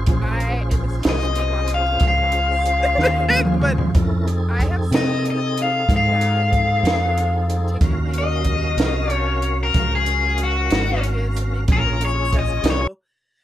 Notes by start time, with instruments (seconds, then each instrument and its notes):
0.06 fingered electric bass A#1, tonewheel organ C#4 F4 G#4 C5, kick, closed hi-hat
0.40 closed hi-hat
0.71 kick, closed hi-hat
1.03 fingered electric bass C2, snare, closed hi-hat
1.09 overdriven electric guitar D#5
1.35 closed hi-hat
1.40 overdriven electric guitar D#5
1.68 closed hi-hat
1.74 overdriven electric guitar F5
2.00 fingered electric bass C#2, kick, snare, closed hi-hat
2.08 overdriven electric guitar F5
2.32 closed hi-hat
2.65 closed hi-hat
2.98 fingered electric bass D#2, snare
3.30 high tom
3.45 mid tom
3.62 mid tom
3.78 floor tom
3.94 fingered electric bass F2, tonewheel organ C#4 E4 A4 A#4, kick, closed hi-hat
4.26 tonewheel organ C4 D#4 G#4 A4, closed hi-hat
4.60 kick, closed hi-hat
4.91 fingered electric bass C3, snare, closed hi-hat
4.95 overdriven electric guitar D#5
5.25 closed hi-hat
5.30 overdriven electric guitar D#5
5.57 closed hi-hat
5.62 overdriven electric guitar F5
5.89 fingered electric bass G#2, kick, snare, closed hi-hat
5.96 overdriven electric guitar F5
6.21 closed hi-hat
6.53 kick, closed hi-hat
6.83 fingered electric bass F2, closed hi-hat
6.87 snare
7.18 closed hi-hat
7.50 closed hi-hat
7.81 fingered electric bass D#2, tonewheel organ C#4 F#4 A#4 F5, kick, closed hi-hat
8.14 closed hi-hat
8.18 overdriven electric guitar D#5
8.44 kick, closed hi-hat
8.77 fingered electric bass C2, snare, closed hi-hat
9.10 overdriven electric guitar C#5, closed hi-hat
9.42 closed hi-hat
9.63 overdriven electric guitar A#4
9.74 fingered electric bass C#2, kick, snare, closed hi-hat
9.95 overdriven electric guitar G#4
10.06 closed hi-hat
10.38 closed hi-hat
10.44 overdriven electric guitar F#4
10.70 fingered electric bass G#1, snare, closed hi-hat
11.03 closed hi-hat
11.37 closed hi-hat
11.68 fingered electric bass A#1, tonewheel organ C#4 F4 G#4 C#5, kick, closed hi-hat
11.72 overdriven electric guitar A#4
12.01 closed hi-hat
12.05 overdriven electric guitar C#5
12.33 kick, closed hi-hat
12.39 overdriven electric guitar D#5
12.63 fingered electric bass C2, snare, closed hi-hat
12.70 overdriven electric guitar C#5